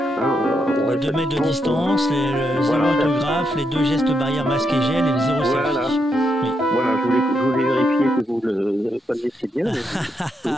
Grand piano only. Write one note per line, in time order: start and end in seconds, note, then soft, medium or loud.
0.00 0.11 C#4 medium
0.21 0.40 E4 medium
0.44 0.63 C#4 medium
0.67 1.05 C#4 medium
1.14 1.33 E4 medium
1.38 1.57 C#4 medium
1.62 1.81 B3 medium
1.86 2.23 D4 medium
2.33 2.52 F4 medium
2.57 2.75 D4 medium
2.80 3.17 D4 medium
3.27 3.46 F4 medium
3.51 3.70 E4 medium
3.75 3.94 D4 medium
3.98 4.35 C4 medium
4.46 4.65 E4 medium
4.69 4.88 C4 medium
4.94 5.31 C4 medium
5.42 5.60 F4 medium
5.65 5.83 E4 medium
5.88 6.07 D4 medium
6.12 6.49 C4 medium
6.59 6.78 E4 medium
6.83 7.02 C4 medium
7.07 7.44 C4 medium
7.54 7.72 E4 medium
7.77 7.96 D4 medium
8.01 8.20 C4 medium